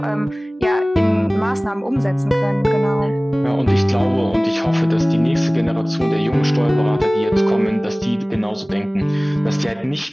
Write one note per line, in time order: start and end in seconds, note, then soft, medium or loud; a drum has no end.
0.00 0.26 D3 medium
0.00 0.62 D4 soft
0.00 0.96 B4 medium
0.27 muted nylon-string guitar stroke medium
0.62 0.96 F#4 medium
0.96 1.62 G2 medium
0.96 1.30 E4 medium
1.30 2.31 G4 medium
1.64 muted nylon-string guitar stroke medium
1.96 3.61 C#3 medium
2.31 2.64 B4 loud
2.65 3.66 A4 loud
2.99 muted nylon-string guitar stroke medium
3.33 3.62 C#4 soft
3.66 4.31 G2 medium
3.66 4.00 G4 medium
4.00 4.33 E4 medium
4.33 6.01 E4 medium
4.33 muted nylon-string guitar stroke medium
4.66 6.30 E3 medium
5.00 5.34 C#4 soft
5.35 6.31 C#4 soft
5.67 muted nylon-string guitar stroke medium
6.01 7.01 G4 medium
6.33 7.00 D3 medium
6.33 6.67 B3 medium
6.69 7.35 F#4 medium
7.00 8.02 A4 medium
7.00 muted nylon-string guitar stroke medium
7.32 7.68 G3 medium
7.37 10.02 G4 medium
7.69 8.01 G3 soft
8.02 8.69 G3 medium
8.34 muted nylon-string guitar stroke medium
8.69 9.02 G3 soft
9.01 9.68 D3 medium
9.01 9.35 G3 soft
9.36 10.02 G3 soft
9.68 muted nylon-string guitar stroke medium